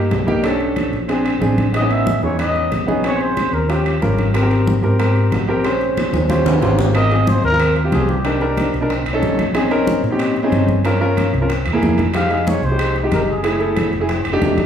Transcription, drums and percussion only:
0.11 high bongo, low bongo, high conga, high timbale, low timbale
0.28 high conga
0.44 high bongo, high conga, high timbale
0.60 high bongo, high conga
0.76 high bongo, high conga, high timbale
0.93 high bongo, high conga
1.09 high bongo, high conga, high timbale
1.25 high bongo, high conga, high timbale
1.42 high bongo, low bongo, high conga
1.58 high conga, high timbale
1.74 high bongo, high conga, high timbale
1.90 high bongo, high conga, high timbale
2.07 high bongo, high conga
2.23 high bongo, high conga
2.39 high bongo, high conga, high timbale
2.55 high bongo, high conga
2.72 high bongo, low bongo, high conga, high timbale
2.88 high conga
3.04 high bongo, high conga, high timbale
3.20 high bongo, high conga
3.37 high bongo, high conga, high timbale
3.53 high bongo, high conga
3.70 high bongo, high conga, high timbale
3.86 high bongo, high conga, high timbale
4.02 high bongo, low bongo, high conga
4.18 high conga, high timbale
4.34 high bongo, high timbale
4.51 high bongo, high conga, high timbale
4.67 high bongo, high conga
4.83 high bongo, high conga
5.00 high bongo, high conga, high timbale
5.16 high bongo, high conga
5.32 high bongo, low bongo, high conga, high timbale, low timbale
5.64 high bongo, high conga, high timbale
5.81 high bongo, high conga
5.97 high bongo, high conga, high timbale
6.14 high bongo, high conga
6.30 high bongo, high conga, high timbale
6.46 low bongo, low conga, high timbale
6.62 low bongo, low conga, high timbale
6.79 low bongo, low conga, low timbale
6.95 high bongo, high conga, high timbale
7.11 high bongo, high conga, high timbale
7.27 high bongo, high conga
7.44 high bongo, high conga
7.60 high bongo, high conga, high timbale
7.76 high bongo, high conga
7.92 high bongo, low bongo, high conga, high timbale, low timbale
8.09 high conga
8.25 high bongo, high conga, high timbale
8.41 high bongo, high conga
8.57 high bongo, high conga, high timbale
8.74 high bongo, high conga
8.90 high bongo, high conga, high timbale
9.06 high bongo, high conga, high timbale
9.22 high bongo, low bongo, high conga, low timbale
9.39 high conga, high timbale
9.55 high bongo, high conga, high timbale
9.71 high bongo, high conga, high timbale
9.87 high bongo, high conga
10.04 high bongo, high conga
10.19 high bongo, high conga, high timbale
10.36 high bongo, high conga
10.52 high bongo, low bongo, high conga, high timbale
10.68 high conga
10.85 high bongo, high conga, high timbale
11.01 high bongo, high conga
11.17 high bongo, high conga, high timbale
11.34 high bongo, high conga
11.49 high bongo, high conga, high timbale
11.66 high bongo, high conga, high timbale
11.82 high bongo, low bongo, high conga, low timbale
11.98 high conga, high timbale
12.14 high bongo, high conga, high timbale
12.30 high bongo, high conga, high timbale
12.47 high bongo, high conga
12.63 high bongo, high conga
12.79 high bongo, high conga, high timbale
12.96 high bongo, high conga
13.12 high bongo, low bongo, high conga, high timbale
13.44 high bongo, high conga, high timbale
13.60 high bongo, high conga
13.76 high bongo, high conga, high timbale
13.93 high bongo, high conga
14.09 high bongo, high conga, high timbale
14.25 high bongo, high conga, high timbale
14.42 high bongo, low bongo, high conga, low timbale
14.58 high conga, high timbale

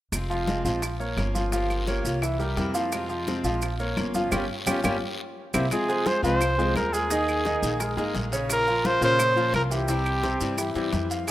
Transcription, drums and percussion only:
0.12 high bongo, high conga, long guiro, claves, maracas
0.30 high bongo, high conga, maracas
0.47 high bongo, high conga, short guiro, maracas
0.65 high bongo, high conga, short guiro, maracas
0.82 high bongo, high conga, long guiro, claves, maracas
1.00 high conga, maracas
1.17 high bongo, low bongo, high conga, short guiro, claves, maracas
1.35 high bongo, high conga, short guiro, maracas
1.52 high bongo, high conga, long guiro, maracas
1.70 high bongo, high conga, claves, maracas
1.87 high bongo, high conga, short guiro, maracas
2.05 high bongo, high conga, short guiro, maracas
2.22 high bongo, high conga, long guiro, claves, maracas
2.40 high bongo, high conga, maracas
2.57 high bongo, low bongo, high conga, short guiro, maracas
2.74 high conga, short guiro, maracas
2.92 high bongo, high conga, long guiro, claves, maracas
3.09 high bongo, high conga, maracas
3.27 high bongo, high conga, short guiro, maracas
3.44 high conga, short guiro, maracas
3.62 high bongo, high conga, long guiro, claves, maracas
3.79 high conga, maracas
3.97 high bongo, low bongo, high conga, short guiro, claves, maracas
4.14 high bongo, high conga, short guiro, maracas
4.32 low bongo, high conga, long guiro, claves, maracas
4.67 low bongo, high conga, long guiro, claves, maracas
4.84 low bongo, high conga, long guiro, claves, maracas
5.54 low bongo, high conga, long guiro, claves, maracas
5.71 high bongo, high conga, long guiro, claves, maracas
5.89 high bongo, high conga, maracas
6.06 high bongo, high conga, short guiro, maracas
6.24 high bongo, high conga, short guiro, maracas
6.41 high bongo, high conga, long guiro, claves, maracas
6.59 high conga, maracas
6.76 high bongo, low bongo, high conga, short guiro, claves, maracas
6.93 high bongo, short guiro, maracas
7.10 high bongo, high conga, long guiro, maracas
7.28 high bongo, high conga, claves, maracas
7.45 high bongo, high conga, short guiro, maracas
7.63 high bongo, high conga, short guiro, maracas
7.80 high bongo, high conga, long guiro, claves, maracas
7.97 high bongo, high conga, maracas
8.15 high bongo, low bongo, high conga, short guiro, maracas
8.32 high conga, short guiro, maracas
8.50 high bongo, high conga, long guiro, claves, maracas
8.67 high bongo, high conga, maracas
8.84 high bongo, high conga, short guiro, maracas
9.02 high conga, short guiro, maracas
9.19 high bongo, high conga, long guiro, claves, maracas
9.37 high conga, maracas
9.53 high bongo, low bongo, high conga, short guiro, claves, maracas
9.71 high bongo, short guiro, maracas
9.88 high bongo, high conga, long guiro, maracas
10.06 high bongo, high conga, claves, maracas
10.23 high bongo, high conga, short guiro, maracas
10.40 high bongo, high conga, short guiro, maracas
10.58 high bongo, high conga, long guiro, claves, maracas
10.75 high bongo, high conga, maracas
10.93 high bongo, low bongo, high conga, short guiro, maracas
11.10 high conga, short guiro, maracas

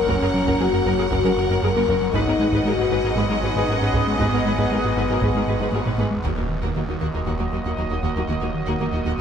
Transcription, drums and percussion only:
0.09 taiko
0.48 taiko
1.11 taiko
1.88 taiko
2.14 taiko
2.52 taiko
3.16 taiko
3.93 taiko
4.19 taiko
4.57 taiko
5.21 taiko
5.72 taiko high
5.85 taiko low-mid
5.98 taiko high
6.11 taiko low
6.25 taiko
7.01 taiko

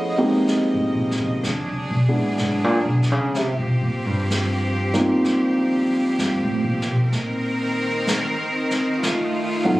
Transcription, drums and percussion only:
0.48 snare
1.11 snare
1.44 brush sweep, snare
2.38 snare
3.03 snare
3.35 brush sweep, snare
4.30 snare
4.94 snare
5.24 brush sweep, snare
6.19 snare
6.82 snare
7.13 brush sweep, snare
8.07 snare
8.71 snare
9.03 brush sweep, snare

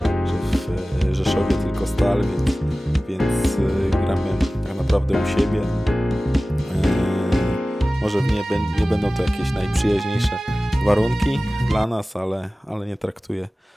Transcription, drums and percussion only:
0.05 kick, closed hi-hat
0.29 open hi-hat, muted conga
0.53 kick, snare, closed hi-hat, high conga
0.77 open hi-hat, muted conga
1.01 kick, closed hi-hat, muted conga
1.26 open hi-hat, muted conga, low conga
1.50 kick, snare, closed hi-hat, high conga
1.63 high conga
1.74 snare, open hi-hat
1.98 kick, closed hi-hat
2.23 open hi-hat, muted conga
2.47 kick, snare, closed hi-hat, high conga
2.71 open hi-hat, muted conga, low conga
2.94 kick, closed hi-hat, muted conga
3.20 open hi-hat, muted conga, low conga
3.44 kick, snare, closed hi-hat, high conga
3.58 high conga
3.69 open hi-hat
3.92 kick, closed hi-hat
4.16 open hi-hat, muted conga
4.40 kick, snare, closed hi-hat, high conga
4.65 open hi-hat
4.89 kick, closed hi-hat, muted conga
5.13 open hi-hat, muted conga, low conga
5.38 kick, snare, closed hi-hat, high conga
5.52 high conga
5.63 open hi-hat
5.87 kick, closed hi-hat
6.11 open hi-hat, muted conga
6.34 kick, snare, closed hi-hat, high conga
6.59 open hi-hat, muted conga, low conga
6.83 kick, snare, crash
7.32 kick, snare, crash
7.80 kick, closed hi-hat
7.94 closed hi-hat
8.05 muted conga
8.18 closed hi-hat
8.28 kick, closed hi-hat, high conga
8.43 closed hi-hat
8.68 closed hi-hat
8.78 kick, closed hi-hat, muted conga
8.92 closed hi-hat
9.02 muted conga, low conga
9.17 closed hi-hat
9.27 kick, closed hi-hat, high conga
9.40 closed hi-hat, high conga
9.64 closed hi-hat, high conga
9.75 kick, closed hi-hat
9.89 closed hi-hat
10.00 muted conga
10.14 closed hi-hat
10.23 kick, closed hi-hat, high conga
10.39 closed hi-hat
10.48 muted conga, low conga
10.62 closed hi-hat
10.72 kick, closed hi-hat, muted conga
10.86 closed hi-hat
10.97 muted conga
11.11 closed hi-hat
11.22 kick, closed hi-hat, high conga
11.35 closed hi-hat, high conga
11.59 closed hi-hat, high conga
11.70 kick, closed hi-hat

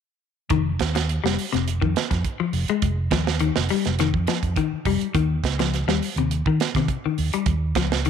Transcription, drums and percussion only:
0.50 kick, closed hi-hat
0.79 kick, snare, closed hi-hat
0.95 snare, closed hi-hat
1.09 closed hi-hat
1.26 snare
1.39 open hi-hat
1.54 snare, closed hi-hat
1.68 closed hi-hat
1.82 kick
1.96 snare, closed hi-hat
2.11 kick, snare, closed hi-hat
2.25 kick, closed hi-hat
2.53 open hi-hat
2.68 closed hi-hat
2.82 kick, closed hi-hat
3.11 kick, snare, closed hi-hat
3.27 snare
3.39 closed hi-hat
3.56 snare
3.69 open hi-hat
3.85 snare, closed hi-hat
3.99 snare, closed hi-hat
4.14 kick
4.27 snare, closed hi-hat
4.43 kick, closed hi-hat
4.56 kick, closed hi-hat
4.85 kick, open hi-hat
5.01 closed hi-hat
5.15 kick, closed hi-hat
5.44 kick, snare, closed hi-hat
5.59 snare, closed hi-hat
5.74 snare, closed hi-hat
5.89 snare
6.02 open hi-hat
6.17 closed hi-hat
6.31 closed hi-hat
6.46 kick
6.60 snare, closed hi-hat
6.75 kick, snare, closed hi-hat
6.88 kick, closed hi-hat
7.18 open hi-hat
7.33 closed hi-hat
7.46 kick, closed hi-hat
7.75 kick, snare, closed hi-hat
7.92 snare
8.05 closed hi-hat

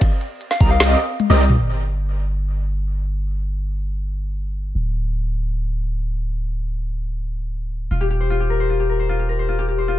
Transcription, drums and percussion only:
0.01 kick, closed hi-hat, ride
0.21 closed hi-hat
0.41 closed hi-hat
0.51 snare, closed hi-hat
0.60 kick, open hi-hat
0.80 snare, closed hi-hat
1.00 closed hi-hat
1.20 closed hi-hat, high tom
1.30 high tom
1.39 closed hi-hat
1.44 closed hi-hat
1.50 mid tom

